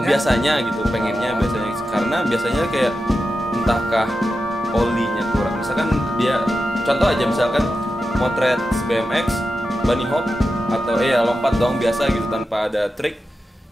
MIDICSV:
0, 0, Header, 1, 3, 480
1, 0, Start_track
1, 0, Key_signature, -2, "major"
1, 0, Tempo, 560748
1, 1216, Time_signature, 4, 2, 24, 8
1, 10645, End_track
2, 0, Start_track
2, 0, Title_t, "Bagpipes"
2, 0, Program_c, 0, 109
2, 0, Note_on_c, 0, 46, 89
2, 0, Note_on_c, 0, 58, 89
2, 0, Note_on_c, 0, 70, 77
2, 1214, Note_off_c, 0, 70, 0
2, 1214, Note_on_c, 0, 75, 106
2, 1338, Note_off_c, 0, 75, 0
2, 1338, Note_on_c, 0, 77, 74
2, 1374, Note_off_c, 0, 77, 0
2, 1374, Note_on_c, 0, 75, 113
2, 1503, Note_off_c, 0, 75, 0
2, 1503, Note_on_c, 0, 74, 70
2, 1549, Note_off_c, 0, 74, 0
2, 1549, Note_on_c, 0, 75, 106
2, 1702, Note_off_c, 0, 75, 0
2, 1702, Note_on_c, 0, 77, 109
2, 2184, Note_off_c, 0, 77, 0
2, 2184, Note_on_c, 0, 74, 103
2, 2656, Note_off_c, 0, 74, 0
2, 2656, Note_on_c, 0, 75, 90
2, 3020, Note_off_c, 0, 75, 0
2, 3020, Note_on_c, 0, 74, 94
2, 3110, Note_off_c, 0, 74, 0
2, 3110, Note_on_c, 0, 77, 101
2, 3141, Note_off_c, 0, 77, 0
2, 3141, Note_on_c, 0, 70, 101
2, 3468, Note_off_c, 0, 70, 0
2, 3468, Note_on_c, 0, 74, 96
2, 3502, Note_off_c, 0, 74, 0
2, 3502, Note_on_c, 0, 72, 96
2, 3622, Note_off_c, 0, 72, 0
2, 3622, Note_on_c, 0, 74, 105
2, 3688, Note_off_c, 0, 74, 0
2, 3688, Note_on_c, 0, 72, 82
2, 3740, Note_off_c, 0, 72, 0
2, 3740, Note_on_c, 0, 74, 105
2, 4007, Note_off_c, 0, 74, 0
2, 4007, Note_on_c, 0, 77, 66
2, 4041, Note_off_c, 0, 77, 0
2, 4041, Note_on_c, 0, 74, 66
2, 4112, Note_off_c, 0, 74, 0
2, 4112, Note_on_c, 0, 72, 97
2, 4469, Note_off_c, 0, 72, 0
2, 4469, Note_on_c, 0, 70, 90
2, 4595, Note_off_c, 0, 70, 0
2, 4595, Note_on_c, 0, 68, 76
2, 4758, Note_off_c, 0, 68, 0
2, 4758, Note_on_c, 0, 72, 66
2, 4820, Note_off_c, 0, 72, 0
2, 4820, Note_on_c, 0, 70, 90
2, 5067, Note_off_c, 0, 70, 0
2, 5067, Note_on_c, 0, 75, 109
2, 5544, Note_off_c, 0, 75, 0
2, 5544, Note_on_c, 0, 77, 110
2, 6017, Note_off_c, 0, 77, 0
2, 6017, Note_on_c, 0, 74, 107
2, 6077, Note_off_c, 0, 74, 0
2, 6077, Note_on_c, 0, 72, 93
2, 6141, Note_off_c, 0, 72, 0
2, 6141, Note_on_c, 0, 74, 110
2, 6512, Note_off_c, 0, 74, 0
2, 6512, Note_on_c, 0, 75, 84
2, 6837, Note_off_c, 0, 75, 0
2, 6837, Note_on_c, 0, 77, 94
2, 6875, Note_off_c, 0, 77, 0
2, 6875, Note_on_c, 0, 74, 94
2, 6943, Note_off_c, 0, 74, 0
2, 6943, Note_on_c, 0, 77, 108
2, 6981, Note_off_c, 0, 77, 0
2, 6981, Note_on_c, 0, 70, 108
2, 7342, Note_off_c, 0, 70, 0
2, 7342, Note_on_c, 0, 72, 100
2, 7462, Note_off_c, 0, 72, 0
2, 7462, Note_on_c, 0, 74, 102
2, 7791, Note_off_c, 0, 74, 0
2, 7791, Note_on_c, 0, 77, 87
2, 7823, Note_off_c, 0, 77, 0
2, 7823, Note_on_c, 0, 75, 87
2, 7941, Note_off_c, 0, 75, 0
2, 7941, Note_on_c, 0, 77, 99
2, 8255, Note_off_c, 0, 77, 0
2, 8255, Note_on_c, 0, 74, 94
2, 8385, Note_off_c, 0, 74, 0
2, 8385, Note_on_c, 0, 77, 81
2, 8421, Note_off_c, 0, 77, 0
2, 8421, Note_on_c, 0, 75, 81
2, 8597, Note_off_c, 0, 75, 0
2, 8597, Note_on_c, 0, 79, 62
2, 8651, Note_off_c, 0, 79, 0
2, 8651, Note_on_c, 0, 77, 82
2, 8804, Note_off_c, 0, 77, 0
2, 8804, Note_on_c, 0, 79, 70
2, 8842, Note_off_c, 0, 79, 0
2, 8842, Note_on_c, 0, 77, 70
2, 8907, Note_off_c, 0, 77, 0
2, 8907, Note_on_c, 0, 75, 101
2, 9317, Note_off_c, 0, 75, 0
2, 9317, Note_on_c, 0, 79, 69
2, 9364, Note_off_c, 0, 79, 0
2, 9364, Note_on_c, 0, 77, 92
2, 9838, Note_off_c, 0, 77, 0
2, 9838, Note_on_c, 0, 74, 101
2, 10270, Note_off_c, 0, 74, 0
2, 10270, Note_on_c, 0, 77, 69
2, 10327, Note_off_c, 0, 77, 0
2, 10327, Note_on_c, 0, 75, 90
2, 10645, Note_off_c, 0, 46, 0
2, 10645, Note_off_c, 0, 58, 0
2, 10645, Note_off_c, 0, 75, 0
2, 10645, End_track
3, 0, Start_track
3, 0, Title_t, "Drums"
3, 18, Note_on_c, 9, 38, 26
3, 103, Note_off_c, 9, 38, 0
3, 134, Note_on_c, 9, 38, 65
3, 220, Note_off_c, 9, 38, 0
3, 257, Note_on_c, 9, 35, 55
3, 257, Note_on_c, 9, 38, 86
3, 342, Note_off_c, 9, 35, 0
3, 342, Note_off_c, 9, 38, 0
3, 493, Note_on_c, 9, 38, 29
3, 579, Note_off_c, 9, 38, 0
3, 610, Note_on_c, 9, 38, 67
3, 696, Note_off_c, 9, 38, 0
3, 728, Note_on_c, 9, 35, 49
3, 728, Note_on_c, 9, 38, 85
3, 813, Note_off_c, 9, 35, 0
3, 813, Note_off_c, 9, 38, 0
3, 851, Note_on_c, 9, 38, 27
3, 937, Note_off_c, 9, 38, 0
3, 969, Note_on_c, 9, 38, 63
3, 1054, Note_off_c, 9, 38, 0
3, 1211, Note_on_c, 9, 35, 56
3, 1211, Note_on_c, 9, 38, 91
3, 1297, Note_off_c, 9, 35, 0
3, 1297, Note_off_c, 9, 38, 0
3, 1325, Note_on_c, 9, 38, 28
3, 1411, Note_off_c, 9, 38, 0
3, 1571, Note_on_c, 9, 38, 26
3, 1657, Note_off_c, 9, 38, 0
3, 1683, Note_on_c, 9, 38, 90
3, 1769, Note_off_c, 9, 38, 0
3, 1927, Note_on_c, 9, 38, 75
3, 2013, Note_off_c, 9, 38, 0
3, 2167, Note_on_c, 9, 35, 50
3, 2167, Note_on_c, 9, 38, 89
3, 2253, Note_off_c, 9, 35, 0
3, 2253, Note_off_c, 9, 38, 0
3, 2289, Note_on_c, 9, 38, 28
3, 2375, Note_off_c, 9, 38, 0
3, 2413, Note_on_c, 9, 38, 76
3, 2498, Note_off_c, 9, 38, 0
3, 2532, Note_on_c, 9, 38, 24
3, 2617, Note_off_c, 9, 38, 0
3, 2649, Note_on_c, 9, 35, 55
3, 2649, Note_on_c, 9, 38, 94
3, 2735, Note_off_c, 9, 35, 0
3, 2735, Note_off_c, 9, 38, 0
3, 2895, Note_on_c, 9, 38, 27
3, 2980, Note_off_c, 9, 38, 0
3, 3016, Note_on_c, 9, 38, 78
3, 3102, Note_off_c, 9, 38, 0
3, 3135, Note_on_c, 9, 35, 54
3, 3135, Note_on_c, 9, 38, 84
3, 3220, Note_off_c, 9, 35, 0
3, 3220, Note_off_c, 9, 38, 0
3, 3377, Note_on_c, 9, 38, 27
3, 3463, Note_off_c, 9, 38, 0
3, 3492, Note_on_c, 9, 38, 67
3, 3578, Note_off_c, 9, 38, 0
3, 3608, Note_on_c, 9, 38, 87
3, 3693, Note_off_c, 9, 38, 0
3, 3851, Note_on_c, 9, 38, 29
3, 3937, Note_off_c, 9, 38, 0
3, 3968, Note_on_c, 9, 38, 64
3, 4054, Note_off_c, 9, 38, 0
3, 4087, Note_on_c, 9, 35, 53
3, 4087, Note_on_c, 9, 38, 99
3, 4172, Note_off_c, 9, 35, 0
3, 4172, Note_off_c, 9, 38, 0
3, 4329, Note_on_c, 9, 38, 27
3, 4414, Note_off_c, 9, 38, 0
3, 4450, Note_on_c, 9, 38, 71
3, 4536, Note_off_c, 9, 38, 0
3, 4573, Note_on_c, 9, 35, 53
3, 4573, Note_on_c, 9, 38, 91
3, 4659, Note_off_c, 9, 35, 0
3, 4659, Note_off_c, 9, 38, 0
3, 4698, Note_on_c, 9, 38, 29
3, 4784, Note_off_c, 9, 38, 0
3, 4818, Note_on_c, 9, 38, 27
3, 4904, Note_off_c, 9, 38, 0
3, 4938, Note_on_c, 9, 38, 82
3, 5024, Note_off_c, 9, 38, 0
3, 5063, Note_on_c, 9, 35, 63
3, 5063, Note_on_c, 9, 38, 94
3, 5149, Note_off_c, 9, 35, 0
3, 5149, Note_off_c, 9, 38, 0
3, 5183, Note_on_c, 9, 38, 32
3, 5269, Note_off_c, 9, 38, 0
3, 5302, Note_on_c, 9, 38, 74
3, 5388, Note_off_c, 9, 38, 0
3, 5423, Note_on_c, 9, 38, 27
3, 5509, Note_off_c, 9, 38, 0
3, 5540, Note_on_c, 9, 38, 94
3, 5626, Note_off_c, 9, 38, 0
3, 5779, Note_on_c, 9, 38, 72
3, 5864, Note_off_c, 9, 38, 0
3, 6014, Note_on_c, 9, 35, 56
3, 6014, Note_on_c, 9, 38, 95
3, 6099, Note_off_c, 9, 35, 0
3, 6099, Note_off_c, 9, 38, 0
3, 6136, Note_on_c, 9, 38, 28
3, 6222, Note_off_c, 9, 38, 0
3, 6250, Note_on_c, 9, 38, 67
3, 6336, Note_off_c, 9, 38, 0
3, 6375, Note_on_c, 9, 38, 24
3, 6461, Note_off_c, 9, 38, 0
3, 6494, Note_on_c, 9, 35, 50
3, 6494, Note_on_c, 9, 38, 91
3, 6580, Note_off_c, 9, 35, 0
3, 6580, Note_off_c, 9, 38, 0
3, 6737, Note_on_c, 9, 38, 21
3, 6822, Note_off_c, 9, 38, 0
3, 6859, Note_on_c, 9, 38, 66
3, 6945, Note_off_c, 9, 38, 0
3, 6974, Note_on_c, 9, 35, 53
3, 6974, Note_on_c, 9, 38, 72
3, 7060, Note_off_c, 9, 35, 0
3, 7060, Note_off_c, 9, 38, 0
3, 7217, Note_on_c, 9, 38, 24
3, 7303, Note_off_c, 9, 38, 0
3, 7339, Note_on_c, 9, 38, 62
3, 7424, Note_off_c, 9, 38, 0
3, 7458, Note_on_c, 9, 35, 47
3, 7458, Note_on_c, 9, 38, 82
3, 7544, Note_off_c, 9, 35, 0
3, 7544, Note_off_c, 9, 38, 0
3, 7700, Note_on_c, 9, 38, 24
3, 7785, Note_off_c, 9, 38, 0
3, 7821, Note_on_c, 9, 38, 69
3, 7907, Note_off_c, 9, 38, 0
3, 7942, Note_on_c, 9, 35, 47
3, 7942, Note_on_c, 9, 38, 73
3, 8028, Note_off_c, 9, 35, 0
3, 8028, Note_off_c, 9, 38, 0
3, 8186, Note_on_c, 9, 38, 27
3, 8272, Note_off_c, 9, 38, 0
3, 8302, Note_on_c, 9, 38, 73
3, 8387, Note_off_c, 9, 38, 0
3, 8423, Note_on_c, 9, 35, 51
3, 8423, Note_on_c, 9, 38, 90
3, 8509, Note_off_c, 9, 35, 0
3, 8509, Note_off_c, 9, 38, 0
3, 8549, Note_on_c, 9, 38, 26
3, 8635, Note_off_c, 9, 38, 0
3, 8663, Note_on_c, 9, 38, 24
3, 8749, Note_off_c, 9, 38, 0
3, 8786, Note_on_c, 9, 38, 74
3, 8871, Note_off_c, 9, 38, 0
3, 8905, Note_on_c, 9, 35, 60
3, 8905, Note_on_c, 9, 38, 89
3, 8990, Note_off_c, 9, 35, 0
3, 8990, Note_off_c, 9, 38, 0
3, 9028, Note_on_c, 9, 38, 27
3, 9114, Note_off_c, 9, 38, 0
3, 9148, Note_on_c, 9, 38, 72
3, 9233, Note_off_c, 9, 38, 0
3, 9269, Note_on_c, 9, 38, 27
3, 9355, Note_off_c, 9, 38, 0
3, 9386, Note_on_c, 9, 38, 80
3, 9471, Note_off_c, 9, 38, 0
3, 9623, Note_on_c, 9, 38, 64
3, 9708, Note_off_c, 9, 38, 0
3, 9863, Note_on_c, 9, 35, 58
3, 9863, Note_on_c, 9, 38, 92
3, 9949, Note_off_c, 9, 35, 0
3, 9949, Note_off_c, 9, 38, 0
3, 9979, Note_on_c, 9, 38, 29
3, 10065, Note_off_c, 9, 38, 0
3, 10097, Note_on_c, 9, 38, 75
3, 10182, Note_off_c, 9, 38, 0
3, 10222, Note_on_c, 9, 38, 26
3, 10307, Note_off_c, 9, 38, 0
3, 10347, Note_on_c, 9, 35, 51
3, 10347, Note_on_c, 9, 38, 94
3, 10433, Note_off_c, 9, 35, 0
3, 10433, Note_off_c, 9, 38, 0
3, 10581, Note_on_c, 9, 38, 22
3, 10645, Note_off_c, 9, 38, 0
3, 10645, End_track
0, 0, End_of_file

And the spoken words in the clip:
biasanya gitu pengennya Oh. biasanya karena biasanya kayak entahkah olinya kurang misalkan dia contoh aja misalkan Oh. motret BMX bunny hop atau eh ya lompat doang biasa gitu tanpa ada trik